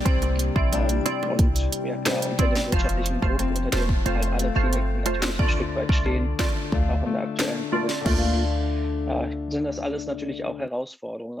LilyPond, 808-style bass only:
\new Staff \with { instrumentName = "808-style bass" } { \clef bass \time 4/4 \key d \minor \tempo 4 = 90 c,8. bes,,8. r8 c,8 r4. | f,,8. f,,8. e,,8 f,,8. g,,8. f,,8 | d,8. c,8. r8 d,8 r4. | d,1 | }